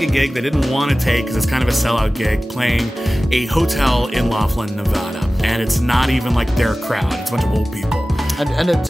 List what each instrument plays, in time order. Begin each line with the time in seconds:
Already playing: fm electric piano A3 D4 E4 C5 C#5
0.09 analog synth bass B1, kick, closed hi-hat
0.26 closed hi-hat
0.36 closed hi-hat
0.53 analog synth bass A1, fm electric piano A3 D4 E4 C#5, kick, closed hi-hat
0.63 snare, clap, closed hi-hat
0.80 closed hi-hat
0.90 analog synth bass B1, kick, closed hi-hat
1.07 fm electric piano A3 D4 E4 C#5, kick, closed hi-hat
1.17 closed hi-hat
1.34 analog synth bass B1, closed hi-hat
1.44 kick, closed hi-hat
1.61 analog synth bass A1, kick, closed hi-hat
1.71 analog synth bass B1, fm electric piano A3 D4 E4 C#5, snare, clap, closed hi-hat
1.88 closed hi-hat
1.98 analog synth bass F1, closed hi-hat
2.15 snare, closed hi-hat
2.25 analog synth bass F#1, fm electric piano A3 E4 F#4 C#5, kick, closed hi-hat
2.42 closed hi-hat
2.52 closed hi-hat
2.69 analog synth bass F#1, kick, closed hi-hat
2.79 snare, clap, closed hi-hat
2.96 fm electric piano A3 E4 F#4 C#5, closed hi-hat
3.06 analog synth bass F#1, kick, open hi-hat
3.23 kick, closed hi-hat
3.33 closed hi-hat
3.50 analog synth bass E1, closed hi-hat
3.60 fm electric piano A3 E4 F#4 C#5, kick, closed hi-hat
3.77 analog synth bass F#1, closed hi-hat
3.87 analog synth bass A1, snare, clap, closed hi-hat
4.05 closed hi-hat
4.14 analog synth bass F1, fm electric piano A3 E4 F#4 C#5, open hi-hat
4.32 snare, closed hi-hat
4.41 analog synth bass F#1, kick, closed hi-hat
4.58 closed hi-hat
4.68 closed hi-hat
4.85 analog synth bass E1, fm electric piano A3 E4 F#4 C#5, kick, closed hi-hat
4.95 snare, clap, closed hi-hat
5.13 closed hi-hat
5.22 analog synth bass F#1, kick, closed hi-hat
5.39 fm electric piano A3 E4 F#4 C#5, kick, closed hi-hat
5.49 closed hi-hat
5.67 analog synth bass F#1, closed hi-hat
5.76 kick, closed hi-hat
5.93 analog synth bass E1, kick, snare, closed hi-hat
6.03 analog synth bass C#2, fm electric piano C#5 F#5, snare, clap, closed hi-hat
6.21 fm electric piano F#5 B5, closed hi-hat
6.30 analog synth bass A1, fm electric piano E5 A5, kick, open hi-hat
6.48 analog synth bass A#1, fm electric piano C#5 F#5, snare, closed hi-hat
6.57 analog synth bass B1, fm electric piano A3 D4 E4 C#5, grand piano D5, kick, closed hi-hat, crash
6.75 closed hi-hat
6.83 grand piano E5, closed hi-hat
7.02 analog synth bass B1, kick, closed hi-hat
7.10 grand piano F#5, snare, clap, closed hi-hat
7.29 closed hi-hat
7.38 analog synth bass B1, fm electric piano A3 D4 E4 C#5, grand piano A5, kick, closed hi-hat
7.56 kick, closed hi-hat
7.65 closed hi-hat
7.82 analog synth bass A1, fm electric piano A3 D4 E4 C#5, closed hi-hat
7.92 grand piano B5, kick, closed hi-hat
8.10 analog synth bass B1, kick, closed hi-hat
8.19 analog synth bass D2, grand piano B5, snare, clap, closed hi-hat
8.37 closed hi-hat
8.46 analog synth bass A#1, grand piano A5, closed hi-hat
8.64 closed hi-hat
8.73 analog synth bass B1, fm electric piano A3 D4 E4 C#5, grand piano F#5, kick, closed hi-hat